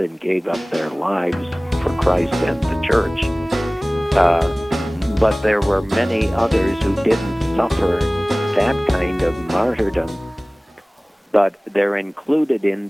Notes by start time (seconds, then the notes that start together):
0.53 snare
0.73 snare
1.15 B3
1.32 floor tom
1.52 floor tom
1.72 E1 E3 B3 E4 G#4 B4, kick, closed hi-hat, tambourine
1.88 closed hi-hat, muted conga
2.01 G#1 B3 E4 G#4 B4, kick, closed hi-hat, tambourine
2.17 C#4, closed hi-hat, high conga
2.31 B1 B3 E4 G#4 B4 E5, snare, closed hi-hat, tambourine, muted conga
2.47 muted conga, high conga
2.62 E2 B3 D#4 E4 G#4 C#5, kick, closed hi-hat, tambourine, low conga
2.91 E1 B3 E4 G#4 B4, kick, closed hi-hat, tambourine, muted conga, low conga
3.22 F#1 B3 E4 G#4 C#5, kick, closed hi-hat, tambourine
3.36 high conga
3.50 G#1 B3 E4 F#4 G#4 B4 E5, snare, closed hi-hat, tambourine
3.67 muted conga
3.82 D2 B3 E4 G#4 B4, closed hi-hat, tambourine, high conga
3.96 low conga
4.11 C#2 C#3 C#4 E4 G#4 C#5, kick, closed hi-hat, tambourine, muted conga
4.27 muted conga
4.41 C#2 C#4 E4 G#4 D#5, kick, closed hi-hat, tambourine
4.56 closed hi-hat, high conga
4.71 D#2 C#4 E4 G#4 C#5 E5, snare, closed hi-hat, tambourine, muted conga
4.87 high conga
5.02 C#4 E4 G#4 E5, kick, closed hi-hat, tambourine, low conga
5.17 C#2, kick, snare
5.31 C#4 E4 G#4 D#5, closed hi-hat, tambourine, muted conga, low conga
5.47 muted conga
5.61 G#1 C#4 E4 G#4 C#5, kick, closed hi-hat, tambourine
5.76 high conga
5.89 F#2 C#4 E4 G#4 C#5 E5, snare, closed hi-hat, tambourine
6.06 snare, muted conga
6.21 F2 C#4 E4 G#4 C#5, kick, closed hi-hat, tambourine, high conga
6.35 snare, low conga
6.51 E2 E3 B3 E4 G#4 B4, kick, closed hi-hat, tambourine, muted conga
6.67 closed hi-hat, muted conga
6.80 G#2 B3 E4 G#4 C#5, kick, closed hi-hat, tambourine
6.96 C#4, closed hi-hat, high conga
7.10 B1 B3 E4 G#4 B4 C#5 E5, snare, closed hi-hat, tambourine, muted conga
7.26 muted conga, high conga
7.40 E3 B3 E4 G#4 B4, kick, closed hi-hat, tambourine, low conga
7.70 E2 B3 E4 G#4 C#5, kick, closed hi-hat, tambourine, muted conga, low conga
8.00 F#2 B3 E4 G#4 B4, kick, closed hi-hat, tambourine
8.15 high conga
8.28 G#2 B3 E4 G#4 B4 E5, snare, closed hi-hat, tambourine
8.45 snare, muted conga
8.60 D2 B3 E4 G#4 C#5, closed hi-hat, tambourine, high conga
8.74 low conga
8.89 C#2 C#3 C#4 E4 F#4 G#4 C#5, kick, closed hi-hat, tambourine
9.19 C#2 C#4 E4 G#4 C#5, kick, closed hi-hat, tambourine
9.34 closed hi-hat, high conga
9.49 D#2 C#4 E4 G#4 C#5 E5, snare, closed hi-hat, tambourine
9.64 muted conga, high conga
9.77 C#4 D#4 E4 G#4 C#5, kick, closed hi-hat, tambourine, low conga
9.94 C#2, kick
10.07 B1 B2 B3 D#4 F#4 B4, closed hi-hat, tambourine, muted conga, low conga
10.25 muted conga
10.37 C#2 B3 D#4 F#4 B4, kick, closed hi-hat, tambourine
10.53 high conga
10.66 D#2 B3 D#4 F#4 B4 D#5, snare, tambourine
10.83 muted conga
10.97 C#2 B3 D#4 F#4 B4, snare, tambourine
11.12 B1, snare, low conga